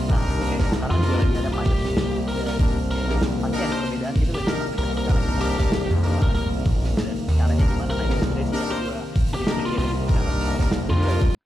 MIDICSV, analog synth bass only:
0, 0, Header, 1, 2, 480
1, 0, Start_track
1, 0, Key_signature, -3, "minor"
1, 0, Tempo, 625000
1, 74, Time_signature, 4, 2, 24, 8
1, 8716, End_track
2, 0, Start_track
2, 0, Title_t, "Analog synth bass"
2, 0, Program_c, 0, 38
2, 0, Note_on_c, 0, 36, 95
2, 196, Note_off_c, 0, 36, 0
2, 218, Note_on_c, 0, 36, 98
2, 434, Note_off_c, 0, 36, 0
2, 459, Note_on_c, 0, 36, 98
2, 675, Note_off_c, 0, 36, 0
2, 698, Note_on_c, 0, 41, 97
2, 915, Note_off_c, 0, 41, 0
2, 939, Note_on_c, 0, 36, 100
2, 1019, Note_off_c, 0, 36, 0
2, 1032, Note_on_c, 0, 36, 101
2, 1498, Note_off_c, 0, 36, 0
2, 1515, Note_on_c, 0, 36, 101
2, 1979, Note_off_c, 0, 36, 0
2, 1992, Note_on_c, 0, 36, 101
2, 2323, Note_off_c, 0, 36, 0
2, 2323, Note_on_c, 0, 35, 101
2, 2458, Note_off_c, 0, 35, 0
2, 2474, Note_on_c, 0, 36, 101
2, 2699, Note_off_c, 0, 36, 0
2, 3674, Note_on_c, 0, 36, 97
2, 4034, Note_off_c, 0, 36, 0
2, 4057, Note_on_c, 0, 36, 98
2, 4274, Note_off_c, 0, 36, 0
2, 4296, Note_on_c, 0, 36, 101
2, 4514, Note_off_c, 0, 36, 0
2, 4537, Note_on_c, 0, 41, 98
2, 4754, Note_off_c, 0, 41, 0
2, 4777, Note_on_c, 0, 36, 99
2, 4858, Note_off_c, 0, 36, 0
2, 4875, Note_on_c, 0, 36, 101
2, 5099, Note_off_c, 0, 36, 0
2, 5113, Note_on_c, 0, 34, 95
2, 5338, Note_off_c, 0, 34, 0
2, 5594, Note_on_c, 0, 39, 93
2, 5818, Note_off_c, 0, 39, 0
2, 5833, Note_on_c, 0, 36, 98
2, 6298, Note_off_c, 0, 36, 0
2, 6313, Note_on_c, 0, 36, 102
2, 6538, Note_off_c, 0, 36, 0
2, 7513, Note_on_c, 0, 36, 97
2, 7874, Note_off_c, 0, 36, 0
2, 7896, Note_on_c, 0, 36, 100
2, 8114, Note_off_c, 0, 36, 0
2, 8135, Note_on_c, 0, 36, 101
2, 8353, Note_off_c, 0, 36, 0
2, 8377, Note_on_c, 0, 41, 97
2, 8594, Note_off_c, 0, 41, 0
2, 8614, Note_on_c, 0, 36, 100
2, 8696, Note_off_c, 0, 36, 0
2, 8716, End_track
0, 0, End_of_file